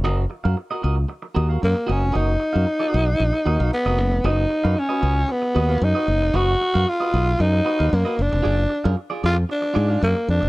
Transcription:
X:1
M:4/4
L:1/16
Q:1/4=114
K:Blyd
V:1 name="Clean electric guitar"
[FAd] z2 [FAe] z [FAd] [FAd] z3 [FAd] [FAe] z2 [FAd] z | [FAd] z2 [FAe] z [FAd] [FAd] z3 [FAd] [FAe] z [FAd] z2 | [FBd] z2 [FBe] z [FBd] [FBd] z3 [FBd] [FBe] z [FBd] z2 | [FBd] z2 [FBe] z [FBd] [FBd] z3 [FBd] [FBe] z [FBd] z2 |
[EG=d] z2 [EGe] z [EGd] [EGd] z3 [EGd] [EGe] z4 |]
V:2 name="Tenor saxophone"
z12 A,2 C2 | D12 B,4 | D4 C4 B,4 D4 | F4 E4 D4 A,2 =D2- |
=D4 z2 E2 D4 A,2 D2 |]
V:3 name="Fingered electric bass" clef=bass
F,,,2 z F,, z2 C,,2 z2 D,,2 F,, z F,,, E,,, | F,,,2 z F,, z2 B,,,2 A,,, z D,, B,,, z E,,, F,,, E,,, | F,,,2 z F,, z2 C,,2 z2 D,,2 F,, z F,,, E,,, | F,,,2 z F,, z2 B,,,2 F,,2 z D,, F,, z F,,, E,,, |
F,,,2 z F,, z2 E,,2 z2 G,,2 F,, z E,, E,,, |]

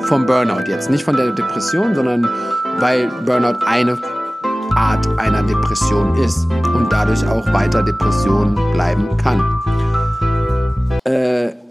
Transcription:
X:1
M:4/4
L:1/16
Q:1/4=109
K:Am
V:1 name="Celesta"
e'2 e'2 g'4 e'2 e'2 g'4 | e'2 e'2 f'4 e'2 e'4 e'2 | c'2 e'4 e'2 d'2 c'4 z2 | d'2 f'4 f'2 e'2 d'2 c'2 b2- |
b4 d'4 e'2 e'4 z2 |]
V:2 name="Analog polysynth"
[A,,G,B,EB]2 z [A,,G,B,Ed] z [A,,G,B,EB]2 z [A,,G,B,EB] z [A,,G,B,EB]2 z [A,,G,B,EB]2 z | [A,,G,CEB]2 z [A,,G,CEA] z [A,,G,CEd]2 z [A,,G,CEA] z [A,,G,CEB]2 z [A,,G,CEB]2 z | [A,CEGc]2 z [A,CEGA]2 z [A,CEGc]3 z [A,CEGc]3 z2 [A,CEGc] | [A,CDFc]2 z [A,CDFG]2 z [A,CDFc]3 z [A,CDFc]3 z [EGB]2- |
[EGB]2 z [EGB]2 z [EGB]3 z [EGB]3 z2 [EGB] |]
V:3 name="Fingered electric bass" clef=bass
z16 | z16 | z2 A,,,4 A,,,4 A,,,2 E,,2 E,,2- | E,,2 A,,,4 A,,,4 A,,,2 A,,,2 A,,,2- |
A,,,2 A,,,4 A,,,4 A,,,2 B,,,2 B,,,2 |]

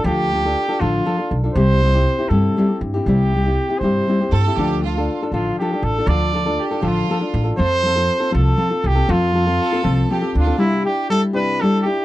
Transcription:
X:1
M:6/8
L:1/16
Q:3/8=80
K:F
V:1 name="Trumpet"
G6 F4- F/2 z3/2 | c6 A4 z2 | G6 c4- c/2 z3/2 | z6 F2 G2 A2 |
d4- d/2 z6 z3/2 | c6 A4 G2 | F8 z2 D2 | [K:C] E2 G2 A2 B2 A3/2 A/2 G2 |]
V:2 name="Violin section"
z12 | z12 | z8 z2 A2 | G2 F3 z6 z |
z4 G2 F4- F z | z12 | z4 A4 G2 F2 | [K:C] z12 |]
V:3 name="Nylon-string guitar"
[D,F,DFA]2 [F,DFA] [DFA]2 [DFA] [D,F,DFA]2 [F,DFA] [DFA]2 [DFA] | [C,G,CEG]2 [G,CEG] [CEG]2 [CEG] [C,G,CEG]2 [G,CEG] [CEG]2 [CEG] | [C,G,CEG]2 [G,CEG] [CEG]2 [CEG] [C,G,CEG]2 [G,CEG] [CEG]2 [CEG] | [D,F,DFA]2 [F,DFA] [DFA]2 [DFA] [D,F,DFA]2 [F,DFA] [DFA]2 [DFA] |
[D,F,DFA]2 [F,DFA] [DFA]2 [DFA] [D,F,DFA]2 [F,DFA] [DFA]2 [DFA] | [F,CFA]2 [F,CFA] [CFA]2 [CFA] [F,CFA]2 [F,CFA] [CFA]2 [CFA] | [F,CFA]2 [F,CFA] [CFA]2 [CFA] [F,CFA]2 [F,CFA] [CFA]2 [CFA] | [K:C] [C,G,DEG]2 [DEG]2 [G,DEG]2 [C,G,DEG]2 [G,DEG]2 [DEG]2 |]
V:4 name="Upright bass" clef=bass
D,,6 A,,,2 z2 =B,,,2 | C,,6 G,,2 z2 G,,2 | C,,6 G,,2 z2 G,,2 | D,,6 A,,,2 z2 A,,,2 |
D,,6 A,,,2 z2 A,,,2 | F,,6 C,,2 z2 C,,2 | F,,6 C,,2 z2 D,,2 | [K:C] z12 |]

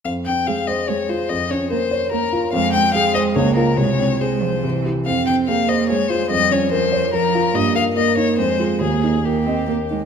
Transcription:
X:1
M:3/4
L:1/8
Q:1/4=144
K:Fm
V:1 name="Violin"
f g f e d c | e d c2 B2 | f g f e d B | d2 c3 z |
f g f e d c | e d c2 B2 | [K:Ebmix] e f e d c2 | A2 G3 z |]
V:2 name="Grand piano"
F,, C A c A F | F,, D B d B F | F,, C A c D,, [FB] | C,, C A c C,, [=EG] |
F,, C A c A F | F,, D B d B F | [K:Ebmix] G,, B, B E F,, [FA] | E,, E B e B E |]
V:3 name="Cello" clef=bass
z2 A,2 A,2 | z2 B,2 B,2 | A,2 A,2 B,2 | A,2 A, F, =E, z |
C2 B,2 A,2 | G,2 F,2 F,2 | [K:Ebmix] B,2 B,2 A,2 | B,2 B, C B, A, |]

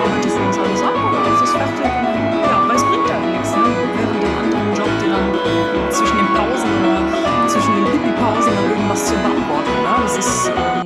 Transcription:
X:1
M:4/4
L:1/8
Q:"Swing" 1/4=200
K:Emix
V:1 name="Clean electric guitar"
G2 B2 B2 c d | d2 e2 f e2 e | d2 c2 B e2 d | B G4- G G B |
A2 B2 B3 c | c2 e f2 e2 e | d2 c2 B e2 d | B G6 z |
B c B B c ^d f2 |]
V:2 name="Steel-string acoustic guitar" clef=bass
[E,,B,,E,G,DE] [E,G,DE] [E,G,DE] [E,G,DE] [E,,B,,E,G,DE] [E,G,DE] [E,G,DE] [E,G,DE] | [E,,B,,E,G,DE] [E,G,DE] [E,G,DE] [E,G,DE] [E,,B,,E,G,DE] [E,G,DE] [E,G,DE] [E,G,DE] | [E,,B,,E,G,DE] [E,G,DE] [E,G,DE] [E,G,DE] [E,,B,,E,G,DE] [E,G,DE] [E,G,DE] [E,G,DE] | [E,,B,,E,G,DE] [E,G,DE] [E,G,DE] [E,G,DE] [E,,B,,E,G,DE] [E,G,DE] [E,G,DE] [E,G,DE] |
[A,,E,=G,CE] [G,CE] [E,G,CE] [G,CE] [A,,E,G,CE] [G,CE] [E,G,CE] [G,CE] | [A,,E,=G,CE] [G,CE] [E,G,CE] [G,CE] [A,,E,G,CE] [G,CE] [E,G,CE] [G,CE] | [E,,B,,E,G,DE] [E,G,DE] [E,G,DE] [E,G,DE] [E,,B,,E,G,DE] [E,G,DE] [E,G,DE] [E,G,DE] | [E,,B,,E,G,DE] [E,G,DE] [E,G,DE] [E,G,DE] [E,,B,,E,G,DE] [E,G,DE] [E,G,DE] [E,G,DE] |
[B,,^D,A,B,F] [A,B,F] [D,A,B,F] [A,B,F] [B,,D,A,B,F] [A,B,F] [D,A,B,F] [A,B,F] |]
V:3 name="Clean electric guitar" clef=bass
[E,,B,,] [E,,B,,] [E,,C,] [E,,C,] [E,,B,,] [E,,B,,] [E,,C,] [E,,C,] | [E,,B,,] [E,,B,,] [E,,C,] [E,,C,] [E,,B,,] [E,,B,,] [E,,C,] [E,,C,] | [E,,B,,] [E,,B,,] [E,,C,] [E,,C,] [E,,B,,] [E,,B,,] [E,,C,] [E,,C,] | [E,,B,,] [E,,B,,] [E,,C,] [E,,C,] [E,,B,,] [E,,B,,] [E,,C,] [E,,C,] |
[A,,E,] [A,,E,] [A,,F,] [A,,F,] [A,,E,] [A,,E,] [A,,F,] [A,,F,] | [A,,E,] [A,,E,] [A,,F,] [A,,F,] [A,,E,] [A,,E,] [A,,F,] [A,,F,] | [E,,B,,] [E,,B,,] [E,,C,] [E,,C,] [E,,B,,] [E,,B,,] [E,,C,] [E,,C,] | [E,,B,,] [E,,B,,] [E,,C,] [E,,C,] [E,,B,,] [E,,B,,] [E,,C,] [E,,C,] |
[B,,F,] [B,,F,] [B,,G,] [B,,G,] [B,,F,] [B,,F,] [B,,G,] [B,,G,] |]
V:4 name="Upright bass" clef=bass
E,,, z G,,, z E,,, z G,,, z | A,,, z G,,, z D,, z G,,, z | E,,, z G,,, z E,,, z G,,, z | A,,, z G,,, z D,, z G,,, z |
A,,, z C,, z A,,, z C,, z | D,, z C,, z =G,,, z D,, z | E,,, z G,,, z E,,, z G,,, z | A,,, z G,,, z D,, z ^A,,, z |
B,,, z ^D,, z B,,, z D,, z |]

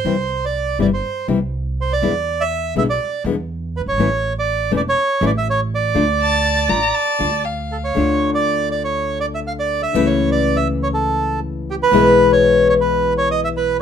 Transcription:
X:1
M:4/4
L:1/16
Q:1/4=122
K:Dm
V:1 name="Violin"
z16 | z16 | z16 | z2 a4 b2 a4 f4 |
z16 | z16 | z16 |]
V:2 name="Bandoneon"
c3 d3 d c3 z4 c d- | d3 e3 e d3 z4 =B ^c- | ^c3 d3 d c3 d e c2 d2- | d12 z2 A ^c- |
^c3 d3 d c3 d e f d2 e- | e ^c2 d2 e2 c A4 z2 G =B- | =B3 ^c3 c B3 c _e =e B2 z |]
V:3 name="Nylon-string guitar"
[C,E,G,CE]2 z4 [C,E,G,CE]2 z2 [C,E,G,CE]2 z4 | [=B,,D,^G,=B,E]2 z4 [B,,D,G,B,E]2 z2 [B,,D,G,B,E]2 z4 | [E,A,^CE]2 z4 [E,A,CE]2 z2 [E,A,CE]2 z4 | [D,A,DF]2 z4 [D,A,DF]2 z2 [D,A,DF]2 z4 |
[D,A,DF]16 | [^C,E,A,^CE]16 | [=B,,E,^G,=B,E]16 |]
V:4 name="Upright bass" clef=bass
C,,4- C,,3/2 z/2 G,,,3/2 z2 z/2 C,,4- C,,3/2 z/2 | E,,4- E,,3/2 z/2 =B,,,3/2 z2 z/2 E,,4- E,,/2 ^F,,,/2 G,,,/2 ^G,,,/2 | A,,,4- A,,,3/2 z/2 E,,,3/2 z2 z/2 A,,,4- A,,,3/2 z/2 | D,,4- D,,3/2 z/2 A,,,3/2 z2 z/2 D,,4- D,,3/2 z/2 |
D,,12- D,,3 z | ^C,,12- C,,3 z | =B,,,12- B,,,3 z |]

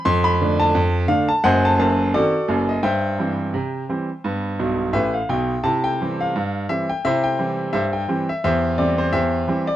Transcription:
X:1
M:2/4
L:1/16
Q:"Swing 16ths" 1/4=86
K:C
V:1 name="Grand piano"
c' b2 a3 f a | [c^d^f] a a2 [^FA=d]3 ^d | [ceg]8- | [ceg]4 [GBe] f g2 |
a g2 f3 e g | [Gce] g3 [Gce] g2 e | [Gce]2 d c [Gce]3 d |]
V:2 name="Grand piano" clef=bass
F,,2 [D,A,D]2 F,,2 [D,A,D]2 | [^F,,,^F,,]2 [F,,,F,,]2 [^D,C]2 [F,,,F,,]2 | G,,2 [E,G,C]2 C,2 [E,G,C]2 | [G,,B,]2 [B,,,B,,]2 [A,,,A,,]2 [B,,,B,,]2 |
[C,E]2 [E,G,C]2 G,,2 [E,G,C]2 | [C,E]2 [E,G,C]2 G,,2 [E,G,C]2 | E,,2 [E,G,C]2 E,,2 [E,G,C]2 |]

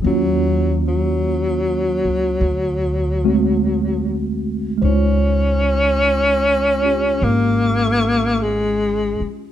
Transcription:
X:1
M:4/4
L:1/8
Q:"Swing" 1/4=50
K:Dblyd
V:1 name="Tine electric piano"
[_G,B,DF]4 z [^G,=A,C^F]3 | [A,EFc]3 [DFG]4- [DFG] |]
V:2 name="Tenor saxophone" clef=bass
_G, G,6 z | D4 B,2 A,2 |]
V:3 name="Upright bass" clef=bass
E,,3 D,, =D,,4 | D,,4 A,,,3 z |]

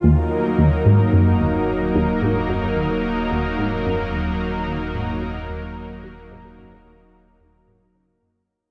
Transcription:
X:1
M:4/4
L:1/8
Q:1/4=110
K:Ebm
V:1 name="Analog synth pad"
[G,B,EB]8- | [G,B,EB]8- | [G,B,EB]8- | [G,B,EB]8 |]
V:2 name="Synth arpeggio sound" clef=bass
E,, z E,, A,, G,, E,, z E,, | A,, G,, E,, z E,, A,, G,, E,, | z E,, A,, G,, E,, z E,, A,, | G,, E,, z E,, A,, D, G,, z |]
V:3 name="Analog synth bass" clef=bass
E,,,8- | E,,,8- | E,,,8- | E,,,8 |]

